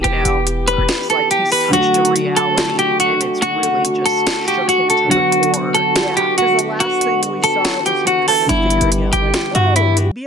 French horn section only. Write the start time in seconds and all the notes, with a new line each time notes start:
Already playing: E3 B3 G4
1.73 D3 A3 F#4
5.11 D3 B3
8.49 E3 G4